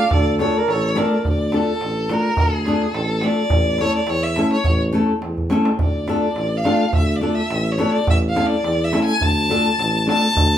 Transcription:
Already playing: accordion D5, violin F5
0.11 tuba D2, accordion A4, violin D5, darbuka dum
0.27 darbuka tek
0.39 nylon-string guitar A3 D4 F4 A4, accordion A4, violin C#5, darbuka tek
0.56 accordion A#4, violin D5, darbuka tek
0.67 tuba A1, accordion A4, violin C#5, darbuka tek
0.84 darbuka tek
0.95 nylon-string guitar A3 D4 F4 A4, accordion A#4, violin D5, darbuka tek
1.12 darbuka tek
1.25 tuba D2, darbuka dum
1.29 violin D5
1.52 nylon-string guitar A3 D4 F4 A4, darbuka tek
1.56 violin A4
1.68 darbuka tek
1.81 tuba A1, darbuka tek
2.09 nylon-string guitar A3 D4 F4 A4, darbuka tek
2.13 violin A#4
2.37 tuba D2, violin G#4, darbuka dum
2.65 nylon-string guitar A3 D4 F4 A4, darbuka tek
2.82 violin A4, darbuka tek
2.93 tuba A1, darbuka tek
3.21 nylon-string guitar A3 D4 F4 A4, violin D5, darbuka tek
3.50 tuba A1, darbuka dum
3.78 nylon-string guitar A3 C#4 E4 A4, violin C#5, darbuka tek
3.96 violin D5
4.07 tuba E2, violin C#5, darbuka tek
4.23 violin E5
4.36 nylon-string guitar A3 C#4 E4 A4, darbuka tek
4.53 violin C#5
4.64 tuba A1, darbuka dum
4.80 darbuka tek
4.92 nylon-string guitar A3 C#4 E4 A4
5.10 darbuka tek
5.22 tuba E2, darbuka tek
5.38 darbuka dum
5.50 nylon-string guitar A3 C#4 E4 A4, darbuka tek
5.65 darbuka tek
5.79 tuba D2, violin D5, darbuka dum
6.07 nylon-string guitar A3 D4 F4 A4, darbuka tek
6.18 violin D5
6.24 darbuka tek
6.35 tuba A1, darbuka tek
6.57 violin F5
6.64 nylon-string guitar A3 D4 F4 A4, darbuka tek
6.93 tuba D2, violin E5, darbuka dum
7.16 violin D5
7.21 nylon-string guitar A3 D4 F4 A4
7.35 violin E5, darbuka tek
7.50 tuba A1, darbuka tek
7.72 violin C#5
7.78 nylon-string guitar A3 D4 F4 A4, darbuka tek
7.92 violin D5
8.07 tuba A1, violin E5, darbuka dum
8.29 violin F5
8.35 nylon-string guitar A3 C#4 E4 A4, darbuka tek
8.46 violin D5
8.52 darbuka tek
8.63 tuba E2, darbuka tek
8.84 violin E5
8.92 nylon-string guitar A3 C#4 E4 A4, darbuka tek
9.04 violin G#5
9.21 tuba D2, violin A5, darbuka dum
9.38 darbuka tek
9.49 nylon-string guitar A3 D4 F4 A4, darbuka tek
9.67 darbuka tek
9.78 tuba A1, darbuka tek
10.07 nylon-string guitar A3 D4 F4 A4, violin A5, darbuka tek
10.35 tuba D2, darbuka dum

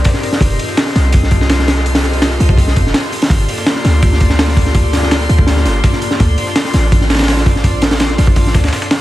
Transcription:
Already playing: synth texture C6
0.04 analog synth pad C4 D#4 G4 A#4 D5, kick, snare, closed hi-hat, open hi-hat
0.14 snare
0.23 closed hi-hat, open hi-hat
0.32 snare
0.41 808-style bass F1, analog synth pad C4 F4 G4 A4 D#5, kick, closed hi-hat, open hi-hat
0.51 closed hi-hat
0.59 closed hi-hat, open hi-hat
0.69 snare
0.77 snare, closed hi-hat, open hi-hat
0.86 snare
0.95 808-style bass C2, analog synth pad C4 F4 G4 A4 D#5, snare, closed hi-hat, open hi-hat
1.12 kick, closed hi-hat, open hi-hat
1.23 snare
1.31 kick, closed hi-hat, open hi-hat
1.41 snare
1.49 analog synth pad C4 F4 G4 A4 D#5, snare, closed hi-hat, open hi-hat
1.59 snare
1.68 snare, open hi-hat
1.77 snare, closed hi-hat
1.86 analog synth pad C4 F4 G4 A4 D#5, closed hi-hat, open hi-hat
1.95 snare, open hi-hat
2.04 snare, closed hi-hat
2.13 open hi-hat
2.22 snare, closed hi-hat, open hi-hat
2.31 snare, closed hi-hat
2.40 808-style bass C2, analog synth pad C4 F4 G4 A4 D#5, closed hi-hat, open hi-hat
2.49 kick
2.58 kick, closed hi-hat, open hi-hat
2.67 snare
2.76 808-style bass F1, kick, closed hi-hat, open hi-hat
2.87 snare
2.94 snare, closed hi-hat, open hi-hat
3.04 snare
3.13 closed hi-hat, open hi-hat
3.22 snare, open hi-hat
3.30 808-style bass G1, analog synth pad A#3 F4 G4 A4 D5, kick, closed hi-hat, open hi-hat
3.40 closed hi-hat
3.49 closed hi-hat, open hi-hat
3.58 snare
3.66 snare, closed hi-hat, open hi-hat
3.76 snare
3.85 808-style bass D2, analog synth pad A#3 F4 G4 A4 D5, snare, closed hi-hat, open hi-hat
4.02 kick, closed hi-hat, open hi-hat
4.13 snare
4.20 kick, closed hi-hat, open hi-hat
4.30 snare
4.39 analog synth pad A#3 F4 G4 A4 D5, snare, closed hi-hat, open hi-hat
4.48 snare
4.57 kick, open hi-hat
4.66 snare, closed hi-hat
4.74 analog synth pad A#3 F4 G4 A4 D5, kick, closed hi-hat, open hi-hat
4.93 snare, closed hi-hat, open hi-hat
5.03 snare
5.11 snare, closed hi-hat, open hi-hat
5.21 snare, closed hi-hat
5.29 808-style bass D2, analog synth pad A#3 F4 G4 A4 D5, closed hi-hat, open hi-hat
5.39 kick
5.47 snare, closed hi-hat, open hi-hat
5.57 snare
5.65 808-style bass G1, snare, closed hi-hat, open hi-hat
5.84 analog synth pad A#3 F4 G4 A4 D5, kick, snare, closed hi-hat, open hi-hat
5.93 snare
6.02 closed hi-hat, open hi-hat
6.11 snare
6.20 808-style bass D2, analog synth pad C4 D4 F4 A4 D5, kick, closed hi-hat, open hi-hat
6.29 closed hi-hat
6.38 closed hi-hat, open hi-hat
6.47 snare
6.56 snare, closed hi-hat, open hi-hat
6.65 snare
6.74 808-style bass A1, analog synth pad C4 D4 F4 A4 D5, snare, closed hi-hat, open hi-hat
6.92 kick, closed hi-hat, open hi-hat
7.01 snare
7.10 snare, closed hi-hat, open hi-hat
7.15 snare, closed hi-hat, open hi-hat
7.19 snare, closed hi-hat, open hi-hat
7.23 snare, closed hi-hat, open hi-hat
7.28 analog synth pad C4 D4 F4 A4 D5, snare, closed hi-hat, open hi-hat
7.37 snare
7.46 kick, open hi-hat
7.55 snare, closed hi-hat
7.64 analog synth pad C4 D4 F4 A4 D5, kick, closed hi-hat, open hi-hat
7.82 snare, closed hi-hat, open hi-hat
7.91 snare, open hi-hat
8.00 snare, closed hi-hat, open hi-hat
8.10 snare, closed hi-hat
8.18 808-style bass A1, analog synth pad C4 D4 F4 A4 D5, closed hi-hat, open hi-hat
8.27 kick
8.36 kick, closed hi-hat, open hi-hat
8.46 snare, closed hi-hat
8.55 808-style bass D2, kick, snare, closed hi-hat, open hi-hat
8.64 snare, closed hi-hat
8.68 snare, closed hi-hat
8.73 snare, closed hi-hat, open hi-hat
8.82 snare, closed hi-hat
8.91 snare, closed hi-hat, open hi-hat

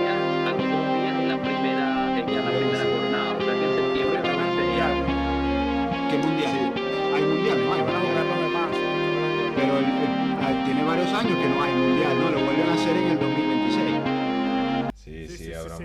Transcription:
Already playing: analog synth pad D#3 G3 C4 G4, lead electric guitar F4
0.60 lead electric guitar C4
1.44 lead electric guitar C4
2.28 analog synth pad C3 F3 G#3 F4, lead electric guitar G#4
3.40 lead electric guitar G4
4.24 lead electric guitar F4
4.52 analog synth pad C#2 A#3 C#4
5.08 lead electric guitar C#4
5.93 lead electric guitar C#4
6.76 analog synth pad D#3 G3 C4 G4, lead electric guitar G4
7.89 lead electric guitar F4
8.73 lead electric guitar F4
9.01 analog synth pad A#3
9.57 lead electric guitar C4
10.41 lead electric guitar C4
11.25 analog synth pad C3 F3 G#3 C4 G#4, lead electric guitar F4
12.37 lead electric guitar D#4
13.21 lead electric guitar D#4
13.49 analog synth pad C#3 G#3 A#3 F4
14.06 lead electric guitar C4

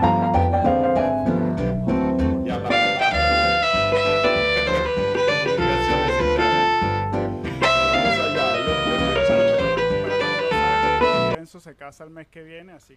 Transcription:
0.02 upright bass G2, steel-string acoustic guitar D3 F3 B3 D4 G4, upright piano F3 A3 B3 F5 A#5
0.22 upright piano F5 A#5
0.33 upright bass F2, steel-string acoustic guitar D3 F3 B3 D4 G4, upright piano D5 G5
0.53 upright piano D5 G5
0.64 upright bass E2, upright piano D3 G#3 C4 C5 F5, steel-string acoustic guitar E3 C4 D4 G#4
0.83 upright piano C5 F5
0.95 upright bass G#1, steel-string acoustic guitar E3 C4 D4 G#4, upright piano E5 G#5
1.25 upright bass G1, steel-string acoustic guitar D3 F3 B3 D4 G4, upright piano F3 A3 B3
1.57 upright bass B1, steel-string acoustic guitar D3 F3 B3 D4 G4
1.87 upright bass D2, steel-string acoustic guitar D3 A3 C4 F#4 A4, upright piano E3 F#3 C4
2.18 upright bass E2, steel-string acoustic guitar D3 A3 C4 F#4 A4
2.38 muted upright bass stroke
2.49 upright bass G1, steel-string acoustic guitar D3 F3 B3 D4 G4
2.68 upright piano A3 B3 D4 F4 G4, hollow-body jazz guitar D5, fiddle F5
2.81 steel-string acoustic guitar D3 F3 B3 D4 G4
3.00 hollow-body jazz guitar E5, fiddle G5
3.12 upright bass D2, steel-string acoustic guitar D3 F3 B3 D4 G4, hollow-body jazz guitar D5, fiddle F5
3.30 upright piano A3 B3 D4 F4 G4
3.43 steel-string acoustic guitar D3 F3 B3 D4 G4
3.62 hollow-body jazz guitar B4, fiddle E5
3.73 upright bass G1, steel-string acoustic guitar D3 F3 B3 D4 G4
3.92 hollow-body jazz guitar B4, fiddle E5
4.04 steel-string acoustic guitar D3 F3 B3 D4 G4
4.22 upright piano A3 B3 D4 F4 G4, hollow-body jazz guitar B4, fiddle D5
4.35 upright bass D2, steel-string acoustic guitar D3 F3 B3 D4 G4
4.66 steel-string acoustic guitar D3 F3 B3 D4 G4, hollow-body jazz guitar A4, fiddle C5
4.84 hollow-body jazz guitar G4, fiddle B4
4.96 upright bass G1, steel-string acoustic guitar D3 F3 B3 D4 G4
5.15 hollow-body jazz guitar G4, fiddle B4
5.27 steel-string acoustic guitar D3 F3 B3 D4 G4, hollow-body jazz guitar B4, fiddle D5
5.46 hollow-body jazz guitar G4, fiddle B4
5.58 upright bass B1, steel-string acoustic guitar D3 F3 B3 D4 G4, hollow-body jazz guitar F4, fiddle A4
5.88 upright bass C2, steel-string acoustic guitar D3 F3 B3 D4 G4, upright piano A3 B3 D4 F4 G4
6.08 hollow-body jazz guitar A4, fiddle C5
6.20 upright bass D2, steel-string acoustic guitar D3 F3 C4 D4 A4, hollow-body jazz guitar F4, fiddle B4
6.38 hollow-body jazz guitar F4, fiddle A4
6.51 steel-string acoustic guitar D3 F3 C4 D4 A4
6.81 upright bass G1, steel-string acoustic guitar D3 F3 B3 D4 G4
7.12 steel-string acoustic guitar D3 F3 B3 D4 G4, upright piano A3 B3 D4 F4 G4
7.43 upright bass C2, steel-string acoustic guitar C3 G3 A#3 E4 G4
7.62 hollow-body jazz guitar C5, fiddle E5
7.74 steel-string acoustic guitar C3 G3 A#3 E4 G4
7.93 upright piano A#3 C4 D4 E4 G4, hollow-body jazz guitar D5, fiddle F5
8.04 upright bass G1, steel-string acoustic guitar C3 G3 A#3 E4 G4, hollow-body jazz guitar C5, fiddle E5
8.35 steel-string acoustic guitar C3 G3 A#3 E4 G4, hollow-body jazz guitar C5, fiddle E5
8.54 hollow-body jazz guitar A#4, fiddle D#5
8.67 upright bass C#2, steel-string acoustic guitar C#3 E3 A#3 C#4 G4
8.85 upright piano G3 A#3 C#4 E4 G4
8.97 upright bass C2, steel-string acoustic guitar C#3 E3 A#3 C#4 G4
9.15 hollow-body jazz guitar A#4, fiddle C#5
9.28 upright bass A#1, steel-string acoustic guitar C#3 E3 A#3 C#4 G4, upright piano G3 A#3 C#4 E4 A#4
9.58 upright bass A1, steel-string acoustic guitar C#3 E3 A#3 C#4 G4, hollow-body jazz guitar G4, fiddle C5
9.77 hollow-body jazz guitar G4, fiddle B4
9.89 upright bass G1, steel-string acoustic guitar D3 F3 B3 D4 G4
10.07 hollow-body jazz guitar G4, fiddle B4
10.19 steel-string acoustic guitar D3 F3 B3 D4 G4, hollow-body jazz guitar B4, fiddle D5
10.39 hollow-body jazz guitar G4, fiddle B4
10.51 upright bass D2, steel-string acoustic guitar D3 F3 B3 D4 G4, hollow-body jazz guitar F4, fiddle A4
10.82 steel-string acoustic guitar D3 F3 B3 D4 G4
11.00 upright piano A3 B3 D4 F#4 A4, hollow-body jazz guitar B4, fiddle E5
11.13 upright bass B1, steel-string acoustic guitar B2 F#3 A3 D4 F#4
11.32 fiddle D5

